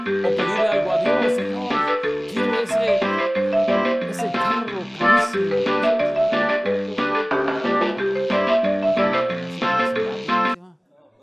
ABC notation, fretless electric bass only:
X:1
M:4/4
L:1/8
Q:1/4=182
K:C
V:1 name="Fretless electric bass" clef=bass
G,,2 D,, z D,,2 D,, z | G,,2 D,, z D,,2 G,, z | C,,2 G,, z G,,2 G,, z | F,,2 C,, z C,,2 C,, z |
G,,2 D,, z D,,2 D,, z | G,,2 D,, z D,,2 D,, z | C,,2 G,, z G,,2 G,, z | F,,2 C,, z C,,2 C,, z |]